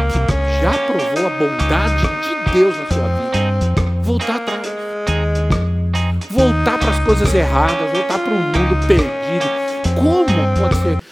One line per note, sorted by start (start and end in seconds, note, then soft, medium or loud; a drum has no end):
0.00 0.11 C#2 medium
0.00 0.26 A#3 loud
0.13 0.28 C2 medium
0.13 closed hi-hat soft
0.28 0.69 C#2 medium
0.28 1.13 C#4 loud
0.28 kick loud
0.28 cross-stick loud
0.28 closed hi-hat loud
0.72 0.87 A#3 medium
0.72 0.88 C#4 medium
0.72 0.88 G4 medium
0.72 closed hi-hat medium
0.99 1.07 A#3 soft
0.99 1.07 C#4 medium
0.99 1.06 G4 medium
0.99 closed hi-hat soft
1.16 2.92 D#4 loud
1.16 closed hi-hat medium
1.59 2.00 C#2 medium
1.59 1.74 A#3 medium
1.59 1.75 C#4 medium
1.59 1.75 G4 medium
1.59 closed hi-hat medium
1.87 closed hi-hat soft
2.03 kick medium
2.03 cross-stick loud
2.03 closed hi-hat medium
2.46 2.61 A#3 medium
2.46 2.62 C#4 medium
2.46 2.62 G4 medium
2.46 kick medium
2.46 closed hi-hat medium
2.74 closed hi-hat soft
2.90 3.15 F2 loud
2.90 3.98 C4 loud
2.90 closed hi-hat medium
3.33 3.59 G2 medium
3.33 3.48 C4 medium
3.33 3.48 D#4 medium
3.33 3.49 G#4 medium
3.33 closed hi-hat medium
3.61 3.76 F2 medium
3.61 closed hi-hat soft
3.77 4.17 F2 medium
3.77 kick loud
3.77 cross-stick loud
3.77 closed hi-hat medium
4.20 4.61 A#3 medium
4.20 4.35 C4 medium
4.20 4.35 D#4 medium
4.20 4.36 G#4 medium
4.20 closed hi-hat medium
4.47 4.55 C4 medium
4.47 4.55 D#4 medium
4.47 4.54 G#4 medium
4.47 closed hi-hat soft
4.64 5.91 G#3 medium
4.64 closed hi-hat medium
5.07 5.51 D#2 medium
5.07 5.22 C4 medium
5.07 5.22 D#4 medium
5.07 5.23 G#4 medium
5.07 closed hi-hat medium
5.35 closed hi-hat medium
5.51 6.17 F2 medium
5.51 kick medium
5.51 cross-stick loud
5.51 closed hi-hat medium
5.94 6.09 C4 medium
5.94 6.09 D#4 medium
5.94 6.10 G#4 medium
5.94 closed hi-hat medium
6.21 muted clean electric guitar stroke soft
6.21 closed hi-hat soft
6.38 6.63 D#2 loud
6.38 7.28 D#4 loud
6.38 closed hi-hat medium
6.81 7.06 C#2 medium
6.81 6.96 A#3 medium
6.81 6.96 C#4 medium
6.81 6.96 G4 medium
6.81 closed hi-hat medium
7.08 7.23 C2 medium
7.08 closed hi-hat soft
7.24 7.65 C#2 medium
7.24 8.13 C#4 loud
7.24 kick loud
7.24 cross-stick loud
7.24 closed hi-hat loud
7.67 7.82 A#3 medium
7.67 7.83 C#4 medium
7.67 7.83 G4 medium
7.67 closed hi-hat medium
7.95 8.03 A#3 medium
7.95 8.02 C#4 medium
7.95 8.02 G4 medium
7.95 closed hi-hat soft
8.10 8.54 F4 loud
8.10 closed hi-hat medium
8.54 8.95 C#2 medium
8.54 8.69 A#3 medium
8.54 8.69 C#4 medium
8.54 9.00 D#4 medium
8.54 8.70 G4 medium
8.54 closed hi-hat medium
8.82 closed hi-hat medium
8.97 9.85 C#4 medium
8.97 kick loud
8.97 cross-stick loud
8.97 closed hi-hat medium
9.40 9.56 A#3 medium
9.40 9.56 C#4 medium
9.40 9.57 G4 medium
9.40 closed hi-hat medium
9.68 closed hi-hat soft
9.84 10.10 F2 medium
9.84 10.99 C4 loud
9.84 closed hi-hat medium
10.28 10.53 G2 medium
10.28 10.43 C4 medium
10.28 10.43 D#4 medium
10.28 10.44 G#4 medium
10.28 closed hi-hat medium
10.56 10.70 F2 medium
10.56 closed hi-hat soft
10.71 10.99 F2 medium
10.71 kick loud
10.71 cross-stick loud
10.71 closed hi-hat loud